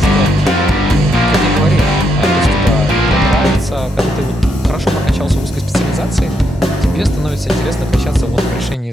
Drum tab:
CC |x-x-x-x-x-x-x-x-|x-x-x-x-x-x-----|----------------|----------------|
HH |----------------|----------------|o-o-o-o-o-o-o-o-|o-o-o-o-o-o-o-o-|
SD |---oo-------o--o|----o----------o|----o-------o---|----o----o--o---|
BD |o-----o-o-------|o-----o-o---ooo-|o-------o-o---o-|o-------o-o---o-|

CC |----------------|
HH |o-o-o-o-o-o-o-o-|
SD |----o-------o---|
BD |o-------o-o-----|